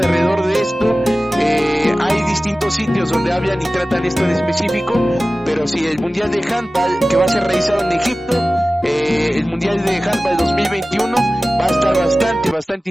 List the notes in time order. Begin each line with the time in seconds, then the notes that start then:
Already playing: C3 D#3 A#3 C4 F#4
0.02 F2 D#4, high conga, low conga
0.29 muted steel-string acoustic guitar stroke, high conga
0.54 C2 A3 C4 F4 C5, high conga
0.80 A#1 C3 D#3 A3 C4 F4, high conga
1.06 A3 C4 F4 G#4, high conga
1.31 F3 G#3 C#4 F4, high conga
1.58 G#3 C#4 F4 G#4, high conga
1.84 F3 G#3 C#4 F4, high conga
2.09 D#2 D#4, high conga
2.36 muted steel-string acoustic guitar stroke, high conga
2.61 A#3 C#4 F#4, high conga
2.87 C2 D#3 A#3 C#4 F#4, high conga
3.13 A#3 C#4 F#4 A#4, high conga
3.38 C3 D#3 A#3 C4 F#4, high conga
3.64 A#3 C4 F#4, high conga
3.90 C3 D#3 A#3 C4 F#4, high conga
4.17 F2 D#4, high conga, low conga
4.42 muted steel-string acoustic guitar stroke, high conga
4.67 C2 A3 C4 F4 C5, high conga
4.94 A#1 C3 D#3 A3 C4 F4, high conga
5.20 A3 C4 F4 G#4, high conga
5.45 F3 G#3 C#4 F4, high conga
5.73 high conga
5.97 F3 G#3 C#4 F4, high conga
6.23 D#2 G#3 C#4 F4, high conga
6.49 F#4, muted steel-string acoustic guitar stroke, high conga
6.75 A#3 C#4 F#4 A#4, high conga
7.01 C2 D#3 A#3 C#4 F#4 C#5, high conga
7.27 F5, high conga
7.53 C3 D#3 A#3 C4 F#4 D#5, high conga
7.79 F5, high conga
8.05 D#3 A#3 C4 F#4 F#5, high conga
8.31 F2 D#3 A#3 C4 F#4 F5, high conga, low conga
8.57 muted steel-string acoustic guitar stroke, high conga
8.82 C2 D#3 A3 C4 F4, high conga
9.08 A#1 D#3 A3 C4 F4, high conga
9.36 high conga
9.61 F3 G#3 C#4 F4, high conga
9.87 F#5, high conga
10.13 F3 G#3 C#4 F4 G#5, high conga
10.39 D#2 G#3 C#4 F4 F5, high conga
10.65 F#5, muted steel-string acoustic guitar stroke, high conga
10.82 F5
10.91 A#3 C#4 F#4, high conga
10.99 F#5
11.16 C2 D#3 A#3 C#4 F#4 G#5, high conga
11.43 F5, high conga
11.68 C3 D#3 A#3 C4 F#4 D#5, high conga
11.95 C#5, high conga
12.20 D#3 A#3 C4 F#4 A#4, high conga
12.46 F2 A#3 C4 F#4 A4, high conga, low conga